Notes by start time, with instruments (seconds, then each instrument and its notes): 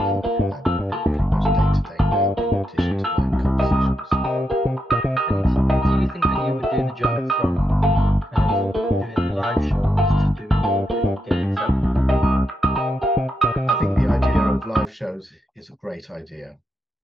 0.00 slap bass G2, clean electric guitar A#3 F4 A4
0.12 muted clean electric guitar stroke
0.24 clean electric guitar A#3 F4 A#4, muted slap bass stroke
0.39 slap bass G2, muted clean electric guitar stroke
0.51 muted clean electric guitar stroke
0.65 slap bass F2, clean electric guitar A#3 F4 A4
0.79 slap bass G2
0.92 clean electric guitar A#3 F4 A4
1.04 slap bass D2, muted clean electric guitar stroke
1.19 slap bass F#1, muted clean electric guitar stroke
1.31 slap bass G1, muted clean electric guitar stroke
1.45 clean electric guitar A#3 F4 A4
1.58 slap bass G1, clean electric guitar A#3 F4 A4
1.73 muted clean electric guitar stroke
1.85 muted clean electric guitar stroke
1.99 slap bass G1, clean electric guitar A#3 F4 A4
2.11 slap bass G2, clean electric guitar A#3 F4 A4
2.25 muted clean electric guitar stroke
2.37 clean electric guitar A#3 F4 A#4, muted slap bass stroke
2.52 slap bass G2, muted clean electric guitar stroke
2.64 muted clean electric guitar stroke
2.78 slap bass F2, clean electric guitar A#3 F4 A4
2.91 slap bass G2, muted clean electric guitar stroke
3.04 clean electric guitar A#3 F4 A4
3.18 slap bass C2, muted clean electric guitar stroke
3.32 slap bass B1, muted clean electric guitar stroke
3.44 slap bass C2, muted clean electric guitar stroke
3.59 clean electric guitar G4 A#4 D#5
3.71 slap bass C2, clean electric guitar G4 A#4 D#5
3.86 muted clean electric guitar stroke
3.99 muted clean electric guitar stroke
4.11 slap bass C2, clean electric guitar G4 A#4 D#5
4.24 slap bass C3, clean electric guitar G4 A#4 D#5
4.38 muted clean electric guitar stroke
4.50 clean electric guitar G4 A#4 F5, muted slap bass stroke
4.65 slap bass C3, muted clean electric guitar stroke
4.77 muted clean electric guitar stroke
4.91 slap bass A#2, clean electric guitar G4 A#4 D#5
5.03 slap bass C3, muted clean electric guitar stroke
5.17 clean electric guitar G4 A#4 D#5
5.29 slap bass G2, muted clean electric guitar stroke
5.44 slap bass B1, muted clean electric guitar stroke
5.56 slap bass C2, muted clean electric guitar stroke
5.70 clean electric guitar G4 A#4 D#5
5.82 slap bass C2, clean electric guitar G4 A#4 D#5
5.96 muted clean electric guitar stroke
6.09 muted clean electric guitar stroke
6.22 slap bass C2, clean electric guitar G4 A#4 D#5
6.35 slap bass C3, clean electric guitar G4 A#4 D#5
6.50 muted clean electric guitar stroke
6.63 clean electric guitar G4 A#4 F5, muted slap bass stroke
6.77 slap bass C3, muted clean electric guitar stroke
6.90 muted clean electric guitar stroke
7.04 slap bass A#2, clean electric guitar G4 A#4 D#5
7.16 slap bass C3, muted clean electric guitar stroke
7.30 clean electric guitar G4 A#4 D#5
7.42 slap bass F2, muted clean electric guitar stroke
7.56 slap bass F#1, muted clean electric guitar stroke
7.70 slap bass G1, muted clean electric guitar stroke
7.83 clean electric guitar A#3 F4 A4
7.95 slap bass G1, clean electric guitar A#3 F4 A4
8.10 muted clean electric guitar stroke
8.22 muted clean electric guitar stroke
8.36 slap bass G1, clean electric guitar A#3 F4 A4
8.48 slap bass G2, clean electric guitar A#3 F4 A4
8.63 muted clean electric guitar stroke
8.74 clean electric guitar A#3 F4 A#4, muted slap bass stroke
8.90 slap bass G2, muted clean electric guitar stroke
9.02 muted clean electric guitar stroke
9.16 slap bass F2, clean electric guitar A#3 F4 A4
9.29 slap bass G2, muted clean electric guitar stroke
9.43 clean electric guitar A#3 F4 A4
9.56 slap bass D2, muted clean electric guitar stroke
9.70 slap bass F#1, muted clean electric guitar stroke
9.84 slap bass G1, muted clean electric guitar stroke
9.97 clean electric guitar A#3 F4 A4
10.10 slap bass G1, clean electric guitar A#3 F4 A4
10.24 muted clean electric guitar stroke
10.37 muted clean electric guitar stroke
10.50 slap bass G1, clean electric guitar A#3 F4 A4
10.63 slap bass G2, clean electric guitar A#3 F4 A4
10.78 muted clean electric guitar stroke
10.90 clean electric guitar A#3 F4 A#4, muted slap bass stroke
11.04 slap bass G2, muted clean electric guitar stroke
11.17 muted clean electric guitar stroke
11.31 slap bass F2, clean electric guitar A#3 F4 A4
11.43 slap bass G2, muted clean electric guitar stroke
11.57 clean electric guitar A#3 F4 A4
11.69 slap bass C2, muted clean electric guitar stroke
11.83 slap bass B1, muted clean electric guitar stroke
11.95 slap bass C2, muted clean electric guitar stroke
12.09 clean electric guitar G4 A#4 D#5
12.22 slap bass C2, clean electric guitar G4 A#4 D#5
12.37 muted clean electric guitar stroke
12.49 muted clean electric guitar stroke
12.63 slap bass C2, clean electric guitar G4 A#4 D#5
12.75 slap bass C3, clean electric guitar G4 A#4 D#5
12.89 muted clean electric guitar stroke
13.02 clean electric guitar G4 A#4 F5, muted slap bass stroke
13.16 slap bass C3, muted clean electric guitar stroke
13.29 muted clean electric guitar stroke
13.41 slap bass A#2, clean electric guitar G4 A#4 D#5
13.55 slap bass C3, muted clean electric guitar stroke
13.69 clean electric guitar G4 A#4 D#5
13.81 slap bass G2, muted clean electric guitar stroke
13.96 slap bass B1, muted clean electric guitar stroke
14.09 slap bass C2, muted clean electric guitar stroke
14.22 clean electric guitar G4 A#4 D#5
14.35 slap bass C2, clean electric guitar G4 A#4 D#5
14.49 muted clean electric guitar stroke
14.62 muted clean electric guitar stroke
14.75 slap bass C2, clean electric guitar G4 A#4 D#5